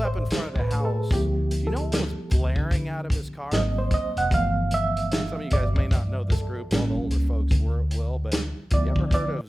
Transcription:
Already playing: A1 D5 E5 G5
0.05 C5
0.16 A1
0.31 muted fingered electric bass stroke, snare, closed hi-hat
0.56 A1 B4, kick
0.71 A2, closed hi-hat
0.80 G#4
0.85 A4
1.11 D2 F3 B3 E4 G4, kick, closed hi-hat
1.51 closed hi-hat
1.67 A4
1.76 closed hi-hat
1.92 snare, closed hi-hat
2.31 D2, kick, closed hi-hat
2.56 D3, kick
2.71 kick, closed hi-hat
3.10 kick, closed hi-hat
3.51 G#1 F#3 A#3 C4 D#5, snare, closed hi-hat
3.78 C5
3.91 D#5, kick, closed hi-hat
4.17 F1 F#5, closed hi-hat
4.31 G1 E3 F3 A3 B3 F5, kick, closed hi-hat
4.71 E5, closed hi-hat
4.97 closed hi-hat
5.12 snare, closed hi-hat
5.51 G1 D5, kick, closed hi-hat
5.76 G2, kick
5.91 kick, closed hi-hat
6.30 A4, kick, closed hi-hat
6.71 A1 G3 A#3 C#4, snare, closed hi-hat
6.96 A#1
7.10 C#2, closed hi-hat
7.51 D2, kick, closed hi-hat
7.91 closed hi-hat
8.32 snare, closed hi-hat
8.71 D2 F3 B3 E4 D5, kick, closed hi-hat
8.96 D3, kick
9.11 D5, kick, closed hi-hat

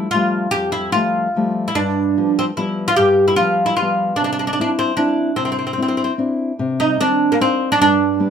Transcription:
Already playing: E4
0.11 F3 G3 A3 F4
0.51 F2 G4
0.72 E4
0.92 F3 G3 A3 F4
1.36 F3 G3 A3
1.68 E4
1.75 G2 D4
2.17 F3 G3 B3
2.39 C4
2.57 F3 G3 B3 E4
2.88 F4
2.96 G2 G4
3.28 E4
3.36 F3 G3 B3 F4
3.66 E4
3.77 F3 F4
3.81 G3 B3
4.16 C3 D4
4.24 D4
4.33 D4
4.39 D4
4.47 D4
4.53 D4
4.59 C4 D4 E4
4.79 C4
4.97 C4 D4 E4
5.36 C3 C4
5.45 C4
5.52 C4
5.58 C4
5.67 C4
5.73 C4
5.78 C4 D4 E4
5.82 C4
5.88 C4
5.97 C4
6.04 C4
6.18 C4 D4 E4
6.59 C3
6.80 D#4
7.00 D#3 C4 D4
7.32 A#3
7.40 C4 D4 D#4
7.72 D4
7.80 G2 D4
8.20 G3 B3 D4

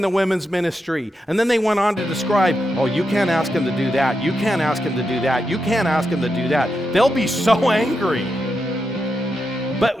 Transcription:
1.97 C3 G3 C4 C5
2.35 G3 C4
2.73 C3 G3 C4 D5
3.12 G3 C4
3.51 C3 G3 C4 E5
3.89 G3 C4
4.28 C3 G3 C4
4.66 C4 F5
4.70 G3
5.05 F2 C3 F3
5.44 C3 F3
5.82 F2 C3 F3 E5
6.20 F3
6.24 C3
6.58 F2 C3 F3 C5
6.99 C3 F3
7.38 F2 C3 F3 A4
7.76 C3 F3
8.15 C3 G3 C4 B4
8.54 G3 C4
8.93 C3 G3 C4 C5
9.31 G3 C4
9.71 C3 G3 C4 D5

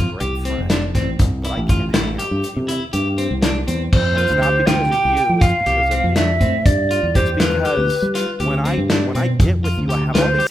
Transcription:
0.20 C2 G4, closed hi-hat
0.45 C4, closed hi-hat
0.59 F1
0.70 D4, snare, closed hi-hat
0.95 A1 C4, kick, snare, closed hi-hat
1.19 C2, kick, closed hi-hat
1.45 E4, closed hi-hat
1.57 A1
1.69 F4, kick, closed hi-hat
1.94 A1 E4, snare, closed hi-hat
2.19 G4, closed hi-hat
2.31 G2
2.44 closed hi-hat
2.56 C3
2.68 E4, closed hi-hat
2.93 G2 G4, closed hi-hat
3.18 C4, closed hi-hat
3.31 C2
3.42 D4, snare, closed hi-hat
3.67 E2 C4, closed hi-hat
3.93 F2 C5, kick, crash
4.17 F4, closed hi-hat
4.30 D2
4.42 G4, closed hi-hat
4.67 D2 F4 G5, snare, closed hi-hat
4.91 G4, closed hi-hat
5.05 C2
5.17 closed hi-hat
5.29 F3
5.41 F4 F5, kick, closed hi-hat
5.66 C2 G4, closed hi-hat
5.91 C4, closed hi-hat
6.04 F2
6.16 D4 E5, snare, closed hi-hat
6.41 A2 C4, kick, closed hi-hat
6.66 G2 D5, kick, closed hi-hat
6.91 F4, closed hi-hat
7.03 E2
7.15 G4 C5, kick, snare, closed hi-hat
7.40 E2 F4 B4, snare, closed hi-hat
7.65 G4, closed hi-hat
7.77 D2
7.90 closed hi-hat
8.02 G3
8.15 F4, snare, closed hi-hat
8.40 D2 G4, closed hi-hat
8.65 C4, closed hi-hat
8.78 G2
8.90 D4, snare, closed hi-hat
9.15 B2 C4, closed hi-hat
9.40 F2, kick, closed hi-hat
9.64 F4, closed hi-hat
9.78 D2
9.89 G4, closed hi-hat
10.14 D2 F4 C5, snare, closed hi-hat
10.39 G4, closed hi-hat

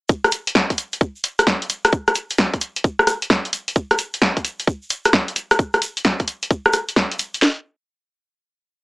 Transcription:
0.09 kick, shaker
0.24 cross-stick, closed hi-hat, shaker
0.32 closed hi-hat, shaker
0.47 closed hi-hat, shaker
0.55 kick, snare, shaker
0.70 kick, closed hi-hat, shaker
0.78 closed hi-hat, shaker
0.93 closed hi-hat, shaker
1.01 kick, shaker
1.16 shaker
1.24 closed hi-hat, shaker
1.39 cross-stick, closed hi-hat, shaker
1.47 kick, snare, shaker
1.62 closed hi-hat, shaker
1.70 closed hi-hat, shaker
1.85 cross-stick, closed hi-hat, shaker
1.92 kick, shaker
2.07 cross-stick, closed hi-hat, shaker
2.15 closed hi-hat, shaker
2.30 closed hi-hat, shaker
2.38 kick, snare, shaker
2.54 kick, closed hi-hat, shaker
2.61 closed hi-hat, shaker
2.76 closed hi-hat, shaker
2.84 kick, shaker
2.99 cross-stick, shaker
3.07 cross-stick, closed hi-hat, shaker
3.22 closed hi-hat, shaker
3.30 kick, snare, shaker
3.45 closed hi-hat, shaker
3.53 closed hi-hat, shaker
3.68 closed hi-hat, shaker
3.76 kick, shaker
3.91 cross-stick, closed hi-hat, shaker
3.98 closed hi-hat, shaker
4.14 closed hi-hat, shaker
4.22 kick, snare, shaker
4.37 kick, closed hi-hat, shaker
4.45 closed hi-hat, shaker
4.60 closed hi-hat, shaker
4.67 kick, shaker
4.82 shaker
4.90 closed hi-hat, shaker
5.05 cross-stick, closed hi-hat, shaker
5.13 kick, snare, shaker
5.28 closed hi-hat, shaker
5.36 closed hi-hat, shaker
5.51 cross-stick, closed hi-hat, shaker
5.59 kick, shaker
5.74 cross-stick, closed hi-hat, shaker
5.82 closed hi-hat, shaker
5.97 closed hi-hat, shaker
6.05 kick, snare, shaker
6.19 kick, closed hi-hat, shaker
6.28 closed hi-hat, shaker
6.43 closed hi-hat, shaker
6.51 kick, shaker
6.65 cross-stick, shaker
6.73 cross-stick, closed hi-hat, shaker
6.88 closed hi-hat, shaker
6.96 kick, snare, shaker
7.12 closed hi-hat, shaker
7.19 closed hi-hat, shaker
7.34 closed hi-hat, shaker
7.42 snare

